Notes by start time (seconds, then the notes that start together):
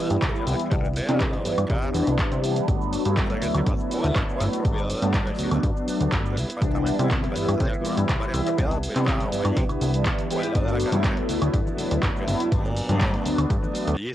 Already playing: E3 G3 B3 E4
0.00 B3 E4
0.10 G2, closed hi-hat, shaker
0.21 C2 G3, kick, clap, closed hi-hat, high woodblock, shaker
0.36 shaker
0.45 C2 G3 B3 E4, open hi-hat, shaker
0.58 B3 E4, closed hi-hat, shaker
0.70 C2 E3 G3 B3 D4 E4, kick, closed hi-hat, shaker
0.85 shaker
0.96 open hi-hat, shaker
1.08 C3 E3 G3 B3 D4, clap, closed hi-hat, shaker
1.19 G3 B3, kick, clap, closed hi-hat, shaker
1.32 B3 E4, closed hi-hat
1.44 G2 G3 B3 E4, open hi-hat, shaker
1.57 G2 B3 E4, closed hi-hat, high woodblock, shaker
1.70 C3, kick, closed hi-hat, shaker
1.81 E2 B3 E4, shaker
1.93 E2 G3 B3 E4, open hi-hat, shaker
2.06 C2 B3 E4, closed hi-hat, shaker
2.18 G3 B3, kick, clap, closed hi-hat, shaker
2.32 C3, closed hi-hat, shaker
2.42 G3 B3 E4, open hi-hat, shaker
2.55 B3 E4, closed hi-hat, shaker
2.67 G1 F#3 A3 B3 D4, kick, closed hi-hat, shaker
2.82 shaker
2.93 open hi-hat, shaker
3.05 G2 F#3 A3 B3 E4, closed hi-hat, shaker
3.16 F#3 B3 D4, kick, clap, closed hi-hat, shaker
3.29 B3 D4, closed hi-hat
3.40 D2 F#3 B3 D4, open hi-hat, shaker
3.55 D2, closed hi-hat, high woodblock, shaker
3.67 G2, kick, closed hi-hat, shaker
3.78 B3 D4, shaker
3.90 F#3 B3 D4, open hi-hat, shaker
4.03 D2 B3 D4, closed hi-hat, shaker
4.15 G1 F#3 B3 D4, kick, clap, closed hi-hat, high woodblock, shaker
4.29 shaker
4.39 G1 F#3 B3 D4, open hi-hat, shaker
4.52 B3 D4, closed hi-hat, shaker
4.64 G1 F#3 A3 B3 D4, kick, closed hi-hat, shaker
4.78 shaker
4.90 open hi-hat, shaker
5.01 G2 F#3 A3 B3 D4, closed hi-hat, shaker
5.13 F#3 B3 D4, kick, clap, closed hi-hat, shaker
5.25 B3 D4, closed hi-hat
5.37 D2 F#3 B3 D4, open hi-hat, shaker
5.50 D2 B3 D4, closed hi-hat, high woodblock, shaker
5.63 G2, kick, closed hi-hat, shaker
5.75 B3 D4, shaker
5.87 F#3 B3 D4, open hi-hat, shaker
5.99 D2 B3 D4, closed hi-hat, shaker
6.12 G1 F#3 B3 D4, kick, clap, closed hi-hat, shaker
6.26 shaker
6.36 C2 G3 B3 E4, open hi-hat, shaker
6.49 B3 E4, closed hi-hat, shaker
6.61 C2 E3 G3 B3 D4 E4, kick, closed hi-hat, shaker
6.75 shaker
6.86 open hi-hat, shaker
6.98 C3 E3 G3 B3 E4, closed hi-hat, shaker
7.11 B3 E4, kick, clap, closed hi-hat, shaker
7.23 B3 E4, closed hi-hat
7.35 G2 G3 B3 E4, open hi-hat, shaker
7.47 G2 B3 E4, closed hi-hat, high woodblock, shaker
7.60 C3, kick, closed hi-hat, shaker
7.72 B3 E4, shaker
7.84 G3 B3 E4, open hi-hat, shaker
7.96 G2 B3 E4, closed hi-hat, shaker
8.09 C2 G3 E4, kick, clap, closed hi-hat, high woodblock, shaker
8.23 shaker
8.33 C2 G3 B3 E4, open hi-hat, shaker
8.46 B3 E4, closed hi-hat, shaker
8.58 C2 E3 G3 B3 D4 E4, kick, closed hi-hat, shaker
8.71 closed hi-hat, shaker
8.83 open hi-hat, shaker
8.94 C3 E3 G3 B3 D4, clap, closed hi-hat, shaker
9.07 G3 E4, kick, clap, closed hi-hat, shaker
9.19 B3 E4, closed hi-hat, shaker
9.31 G2 G3 B3 E4, open hi-hat, shaker
9.44 G2 B3 E4, closed hi-hat, high woodblock, shaker
9.57 C3, kick, closed hi-hat, shaker
9.69 C2 B3 E4, closed hi-hat, high woodblock, shaker
9.80 C2 G3 B3 E4, open hi-hat, shaker
9.93 E3 G3 B3 D4, closed hi-hat, shaker
10.05 G3 B3 E4, kick, clap, closed hi-hat, shaker
10.19 closed hi-hat, shaker
10.30 E3 G3 B3 E4 G4, open hi-hat, shaker
10.42 B3 E4, closed hi-hat, shaker
10.54 G1 F#3 A3 B3 D4, kick, closed hi-hat, shaker
10.68 tambourine, shaker
10.79 open hi-hat, tambourine, shaker
10.91 G2 F#3 A3 B3 E4, closed hi-hat, tambourine, high conga, low conga, shaker
11.03 F#3 B3 D4, kick, clap, closed hi-hat, shaker
11.16 B3 D4, closed hi-hat
11.28 D2 F#3 B3 D4, open hi-hat, tambourine, shaker
11.40 D2 B3 D4, closed hi-hat, tambourine, high woodblock, shaker
11.53 G2, kick, closed hi-hat, shaker
11.65 B3 D4, high conga, shaker
11.77 F#3 B3 D4, open hi-hat, tambourine, low conga, shaker
11.90 D2 B3 D4, closed hi-hat, shaker
12.02 G1 F#3 B3 D4, kick, clap, closed hi-hat, high woodblock, shaker
12.15 tambourine, shaker
12.26 G1 F#3 B3 D4, open hi-hat, tambourine, low conga, shaker
12.39 B3 D4, closed hi-hat, shaker
12.51 G1 F#3 A3 B3 D4, kick, closed hi-hat, shaker
12.65 tambourine, shaker
12.76 open hi-hat, tambourine, shaker
12.88 G2 F#3 A3 B3 D4, closed hi-hat, tambourine, high conga, low conga, shaker
13.00 F#3 B3 D4, kick, clap, closed hi-hat, shaker
13.13 B3 D4, closed hi-hat
13.24 D2 F#3 B3 D4, open hi-hat, tambourine, shaker
13.37 D2 B3 D4, closed hi-hat, high woodblock, shaker
13.50 G2, kick, closed hi-hat, shaker
13.62 B3 D4, high conga, shaker
13.74 F#3 B3 D4, open hi-hat, tambourine, shaker
13.87 D2, closed hi-hat, shaker